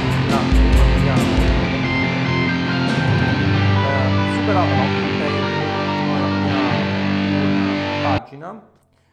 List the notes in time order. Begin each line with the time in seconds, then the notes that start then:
Already playing: F3
0.09 F2 C3 F3, shaker
0.29 F2 C3 F3, snare, crash, shaker
0.52 F2 C3 F3, kick, shaker
0.73 F2 C3 F3, kick, crash, shaker
0.96 F2 C3 F3, shaker
1.16 F2, snare, crash, shaker
1.20 C3 F3
1.37 F2, kick, shaker
1.42 C3 F3
1.48 kick
1.62 F2 C3 F3 D6
1.83 F2 C3 F3 C6
2.03 F2 C3 F3 D6
2.24 F2 C3 F3 C6
2.46 F2 C3 F3 G5
2.66 F2 C3 F3 F5
2.87 F2 C3 F3 G5, snare
2.97 high tom
3.08 F2 G5, mid tom
3.12 C3 F3
3.19 floor tom
3.29 G2 D3
3.33 G3
3.54 G4
3.76 B4
3.98 D5
4.18 B4
4.37 G4
4.76 D3 G3
4.81 G2
4.99 G2 D3
5.04 G3
5.28 D5
5.43 A#4
5.61 G4
5.75 D5
5.88 A#4
6.02 G4
6.17 D5
6.31 A#4
6.44 G3 G4
6.49 G2 D3
6.58 D4
6.68 G2 D3
6.73 G3